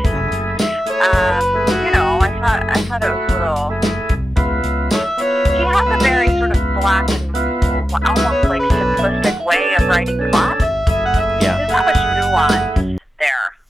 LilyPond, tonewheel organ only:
\new Staff \with { instrumentName = "Tonewheel organ" } { \time 4/4 \key fis \minor \tempo 4 = 111 <a e' gis'>4 r8 <a e' gis'>8. r8 <a e' gis'>8. r8 | <a e' gis'>4 r8 <a e' fis'>8. r8 <a e' gis'>8. r8 | <b e' eis'>4 r8 <b e' eis'>8. r8 <b eis' e''>8. r8 | <b e' eis'>4 r8 <b e' eis'>8. r8 <b e' gis'>8. r8 |
<cis' d' a'>4 r8 <cis' d' a'>8. r8 <cis' d' a'>8. r8 | <a e' gis'>4 r8 <a e' gis'>8. r8 <a e' gis'>8. r8 | }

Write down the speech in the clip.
Mhm. Um, you know, I thought, I thought it was a little. He has a very sort of black and almost like simplistic way of writing plot. yeah, There's not much nuance there.